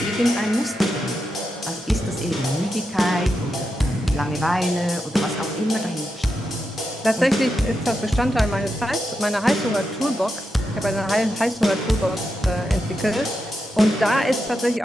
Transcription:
0.12 snare soft
0.26 closed hi-hat medium
0.53 closed hi-hat soft
0.80 snare medium
0.80 closed hi-hat medium
1.08 closed hi-hat medium
1.35 closed hi-hat medium
1.63 closed hi-hat medium
1.90 kick medium
1.90 closed hi-hat medium
2.17 closed hi-hat medium
2.31 snare soft
2.44 closed hi-hat medium
2.72 closed hi-hat medium
2.99 snare medium
2.99 closed hi-hat medium
3.26 kick medium
3.26 closed hi-hat medium
3.54 closed hi-hat medium
3.80 kick medium
3.80 closed hi-hat medium
4.08 kick medium
4.08 closed hi-hat medium
4.35 closed hi-hat medium
4.62 closed hi-hat medium
4.89 closed hi-hat medium
5.15 snare medium
5.15 closed hi-hat medium
5.43 closed hi-hat medium
5.70 closed hi-hat medium
5.97 closed hi-hat medium
6.24 kick medium
6.24 closed hi-hat medium
6.51 closed hi-hat medium
6.78 closed hi-hat medium
7.05 closed hi-hat medium
7.32 snare medium
7.32 closed hi-hat medium
7.59 kick medium
7.59 closed hi-hat medium
7.86 closed hi-hat medium
8.12 kick medium
8.12 closed hi-hat medium
8.39 kick loud
8.39 closed hi-hat medium
8.67 closed hi-hat medium
8.93 closed hi-hat medium
9.21 closed hi-hat medium
9.47 snare medium
9.47 closed hi-hat medium
9.74 closed hi-hat medium
10.01 closed hi-hat medium
10.28 closed hi-hat medium
10.55 kick loud
10.55 closed hi-hat medium
10.82 closed hi-hat medium
11.09 closed hi-hat medium
11.36 closed hi-hat medium
11.63 snare loud
11.63 closed hi-hat medium
11.90 kick medium
11.90 closed hi-hat medium
12.17 closed hi-hat medium
12.44 kick medium
12.44 closed hi-hat medium
12.71 kick loud
12.71 closed hi-hat medium
12.98 closed hi-hat medium
13.11 snare soft
13.25 closed hi-hat loud
13.52 closed hi-hat medium
13.79 snare loud
13.79 closed hi-hat medium
14.06 closed hi-hat medium
14.32 closed hi-hat medium
14.59 closed hi-hat medium

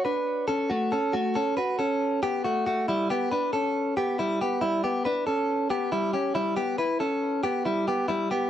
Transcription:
0.05 0.46 D4 medium
0.05 0.46 B4 medium
0.48 0.70 C#4 medium
0.48 0.70 A4 medium
0.70 0.92 A3 medium
0.70 0.92 F#4 medium
0.92 1.14 C#4 medium
0.92 1.14 A4 medium
1.13 1.36 A3 medium
1.13 1.35 F#4 medium
1.35 1.57 C#4 medium
1.35 1.56 A4 medium
1.57 1.79 F#4 medium
1.57 1.78 B4 medium
1.79 2.20 C#4 soft
1.79 2.20 A4 medium
2.23 2.45 B3 medium
2.23 2.44 G4 medium
2.44 2.66 A3 medium
2.44 2.65 F#4 medium
2.66 2.88 A3 medium
2.66 2.88 F#4 medium
2.88 3.10 G3 medium
2.88 3.10 E4 medium
3.10 3.32 B3 medium
3.10 3.31 G4 medium
3.32 3.53 D4 medium
3.32 3.53 B4 medium
3.53 3.94 C#4 soft
3.53 3.94 A4 medium
3.97 4.19 B3 medium
3.97 4.18 G4 medium
4.19 4.41 G3 medium
4.19 4.40 E4 medium
4.41 4.63 B3 medium
4.41 4.61 G4 medium
4.61 4.84 G3 medium
4.61 4.83 E4 medium
4.84 5.05 B3 medium
4.84 5.05 G4 medium
5.05 5.27 D4 medium
5.05 5.26 B4 medium
5.27 5.68 C#4 soft
5.27 5.68 A4 medium
5.70 5.92 B3 medium
5.70 5.92 G4 medium
5.92 6.14 G3 medium
5.92 6.13 E4 medium
6.13 6.36 C#4 medium
6.13 6.35 G4 medium
6.35 6.57 G3 medium
6.35 6.56 E4 medium
6.57 6.79 B3 medium
6.57 6.78 G4 medium
6.78 7.01 E4 medium
6.78 7.00 B4 medium
7.00 7.42 C#4 soft
7.00 7.41 A4 medium
7.43 7.66 B3 medium
7.43 7.65 G4 medium
7.65 7.88 G3 medium
7.65 7.87 E4 medium
7.88 8.10 B3 medium
7.88 8.08 G4 medium
8.08 8.31 G3 medium
8.08 8.31 E4 medium
8.31 8.49 B3 medium
8.31 8.49 G4 medium

